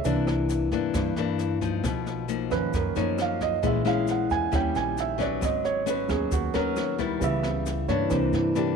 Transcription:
Already playing: E5
0.04 C2 C3 E3 A#3 D4, kick, snare, shaker
0.27 cross-stick, snare, shaker
0.49 snare, shaker
0.72 G2 E3 A#3 D4, kick, snare, shaker
0.94 G2 E3 A#3 D4, kick, cross-stick, snare, shaker
1.16 G2 E3 A#3 D4, snare, shaker
1.39 snare, shaker
1.61 F3 A#3 D#4, kick, snare, shaker
1.83 B1 B2, kick, cross-stick, snare, shaker
2.06 snare, shaker
2.28 F3 A#3 D#4, snare, shaker
2.50 F#2 D#3 F3 A#3 C#4 B4, kick, cross-stick, snare, shaker
2.73 F#2 A#4, kick, snare, shaker
2.96 F#2 F3 A#3 D#4 C#5, snare, shaker
3.18 F5, cross-stick, snare, shaker
3.41 D#5, kick, snare, shaker
3.63 A#1 A#2 E3 G#3 C#4 E4, kick, snare, shaker
3.67 E5
3.85 G#3 C#4 E4 F5, cross-stick, snare, shaker
4.07 F#5, snare, shaker
4.30 E2 G#5, kick, snare, shaker
4.52 D#2 D#3 G3 C#4 E4 G5, kick, cross-stick, snare, shaker
4.75 A#1 G#5, snare, shaker
4.97 E5, snare, shaker
5.18 F#3 B3 C#4 D5, kick, snare, shaker
5.41 G#1 G#2 D#5, kick, cross-stick, snare, shaker
5.65 C#5, snare, shaker
5.86 F#3 B3 C#4 B4, snare, shaker
6.08 D#2 F#3 B3 C#4 G#4, kick, cross-stick, snare, shaker
6.31 D#2 D#3 F#4, kick, snare, shaker
6.54 D#2 F#3 B3 C#4 A#4, snare, shaker
6.76 cross-stick, snare, shaker
6.98 G3 B3 E4, kick, snare, shaker
7.20 C#2 C#3 E3 G3 B3, kick, snare, shaker
7.24 E5
7.43 cross-stick, snare, shaker
7.66 snare, shaker
7.88 G2 E3 A#3 D4 C#5, kick, snare, shaker
8.10 C2 C3 E3 A#3 D4 C5, kick, cross-stick, snare, shaker
8.33 G2 E4, snare, shaker
8.55 E3 A#3 D4 G4, snare, shaker

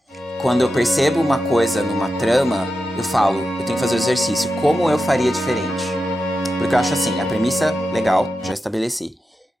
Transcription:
0.13 F#2 C#4 A#4 C#5
0.66 B4
1.18 A#4 C#5
1.68 A#4
2.19 D#4 A#4
3.18 C#4 A#4 C#5
3.67 B3
4.16 F#2 A#3 C#5
5.18 D#4 A#4
5.70 C#4
6.20 C#4 A#4 C#5
6.74 B4
7.27 A#3 A#4 C#5
8.41 F#2 C#4 A#4 F#5

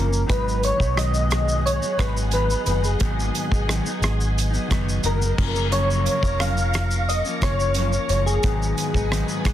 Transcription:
Already playing: F#1 C#3 A#4
0.07 F3 A#3 C#4
0.13 shaker
0.26 G#1 G#2 D#3 F#3 B3 D#4 B4, kick, closed hi-hat, shaker
0.31 G#4 D#5 F#5 G#5
0.48 shaker
0.63 C#5, closed hi-hat, shaker
0.77 B1 F#3 B3 D#4, kick
0.81 shaker
0.95 G#2 D#3 F#3 B3 D#4 D#5, cross-stick, closed hi-hat, shaker
1.14 shaker
1.31 cross-stick, closed hi-hat, shaker
1.49 shaker
1.66 C#5, closed hi-hat, shaker
1.80 F#3 B3 D#4, shaker
1.97 G#1 D#3 F#3 B3 D#4 B4, kick, cross-stick, closed hi-hat, shaker
2.17 shaker
2.32 G#2 D#3 F#3 B3 D#4 B4, closed hi-hat, shaker
2.48 F#3 B3 D#4, shaker
2.65 F#1 D#3 F#3 B3 D#4 B4, closed hi-hat, shaker
2.83 F#3 B3 D#4 G#4, shaker
2.98 G#1 G#2 D#3 F#3 B3 D#4, kick, closed hi-hat, shaker
3.20 shaker
3.35 closed hi-hat, shaker
3.49 G#1 B3 D#4, kick, shaker
3.54 F#3
3.67 G#2 D#3 F#3 B3 D#4, cross-stick, closed hi-hat, shaker
3.84 F#3 B3 D#4, shaker
4.01 G#1, cross-stick, closed hi-hat, shaker
4.21 shaker
4.38 closed hi-hat, shaker
4.51 F#3 B3 D#4, shaker
4.68 F#1 D#3 F#3 B3 D#4, kick, closed hi-hat, shaker
4.72 cross-stick
4.89 shaker
5.03 F#1 G#2 D#3 F#3 B3 D#4 A#4, closed hi-hat, shaker
5.20 F#3 B3 D#4, shaker
5.36 F#1 C#3 F3 A#3 C#4 A#4 F5 A#5 C#6, kick, crash
5.53 F3 A#3 C#4, shaker
5.70 F#2 C#3 F3 A#3 C#4 C#5, closed hi-hat, shaker
5.91 shaker
6.06 closed hi-hat, shaker
6.21 F1 F3 A#3 C#4, kick, shaker
6.38 F#2 C#3 F3 A#3 C#4 F5, cross-stick, closed hi-hat, shaker
6.56 F3 A#3 C#4, shaker
6.74 cross-stick, closed hi-hat, shaker
6.91 shaker
7.09 D#5, closed hi-hat, shaker
7.25 F3 A#3 C#4, shaker
7.42 F#1 C#3 F3 A#3 C#4 C#5, kick, cross-stick, closed hi-hat, shaker
7.60 shaker
7.75 F#2 C#3 F3 A#3 C#4, closed hi-hat, shaker
7.92 F3 A#3 C#4, shaker
8.09 F#1 C#3 F3 A#3 C#4 C#5, closed hi-hat, shaker
8.25 F3 A#3 C#4 G#4, shaker
8.43 G#1 G#2 D#3 F#3 B3 D#4 B4 F#5 G#5 D#6, kick, closed hi-hat, shaker
8.62 shaker
8.78 closed hi-hat, shaker
8.93 G#1 F#3 B3 D#4, kick, shaker
9.10 G#2 D#3 F#3 B3 D#4, cross-stick, closed hi-hat, shaker
9.28 shaker
9.45 G#1, kick, cross-stick, closed hi-hat, shaker

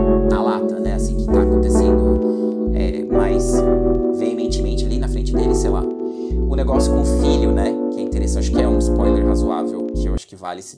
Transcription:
Already playing: F#1 G#3 A3 E4 F#4 G#4 A4 C#5 D5
0.85 F#1
1.28 B1 A3 D#4 F#4
1.32 G4 B4
1.75 A3 D#4 F#4
1.79 G4 B4
2.66 A1
3.10 E1 B3 E4 F#4 G4
3.15 D5
3.53 B3 E4 F#4
3.57 G4 D5
4.48 G1
5.33 B3 E4 F#4 G4
5.39 A4
6.30 A#1
6.72 B1 B3 D4 F4 A4
6.77 C#5
7.19 B3 D4 F4
7.23 A4 B4
8.12 B1
8.54 A#1 A#3 D4 F4
8.58 G#4 C5
8.99 A#3 D4 F4
9.03 G#4 C5
9.94 G#1

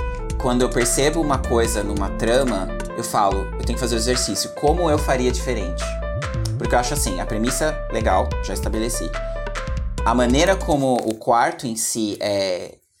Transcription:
0.00 D1 D3 F3 A3 F4 B4
0.19 A4
0.30 D1, kick, closed hi-hat
0.40 C5
0.61 D5, closed hi-hat
0.72 closed hi-hat
0.81 E5, clap, closed hi-hat
1.02 D5
1.13 closed hi-hat
1.23 C5
1.34 D2, kick
1.44 D5, closed hi-hat
1.65 D1 B4, kick, closed hi-hat
1.86 D2 A4
1.97 D1, kick, closed hi-hat
2.07 C5
2.27 D5, closed hi-hat
2.34 closed hi-hat
2.41 closed hi-hat
2.48 E5, clap, closed hi-hat
2.69 D5
2.80 cross-stick, closed hi-hat
2.85 closed hi-hat
2.90 C5
3.31 A1 B4, kick
3.52 A4
3.63 A1, kick
3.73 C5
3.94 D5
4.15 E5, clap
4.36 D5
4.56 C5
4.67 A1, kick
4.77 D5
4.88 A2
4.98 A1 B4, kick
5.19 A4
5.30 A1, kick, cross-stick
5.40 C5
5.60 D5
5.81 E5, clap
6.02 D5
6.13 E3
6.23 A1 C5, clap
6.34 A2, kick
6.55 E3
6.65 D1 B4, kick
6.86 A4
6.97 D1, kick
7.06 C5
7.27 D5
7.48 E5, clap
7.69 D5
7.90 C5
8.01 D2, kick
8.11 D5
8.31 D1 B4, kick
8.52 D2 A4
8.63 D1, kick
8.73 C5
8.94 D5
9.15 E5, clap
9.36 D5
9.47 cross-stick
9.56 C5, clap
9.67 D1, kick
9.77 D1, kick
9.98 A1 B4, kick, closed hi-hat
10.19 A4
10.30 A1, kick, closed hi-hat
10.40 C5
10.61 D5, closed hi-hat

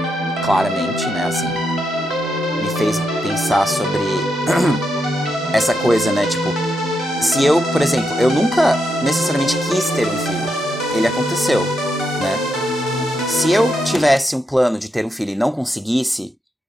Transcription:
0.04 G5
0.36 E5
0.69 E5
1.02 F#5
1.34 G5
1.56 B5
1.78 E5
2.10 C5
2.43 C5
2.76 D5
3.08 E5
3.30 G5
3.52 D5
3.84 B4
4.17 B4
4.49 B4
4.82 D5
5.04 F#5
5.25 E5
5.58 C5
5.91 C5
6.23 B4
6.56 A4
6.78 A4
6.99 G5
7.32 E5
7.65 E5
7.97 F#5
8.30 G5
8.52 B5
8.73 E5
9.06 C5
9.39 C5
9.71 D5
10.04 E5
10.26 G5
10.47 D5
10.80 B4
11.13 B4
11.45 B4
11.78 D5
11.99 F#5
12.21 C5
12.54 A4
12.86 A4
13.08 swell
13.19 B4
13.52 C5
13.73 D#5
13.95 E5 G5, kick, snare, closed hi-hat, riser, shaker
14.06 shaker

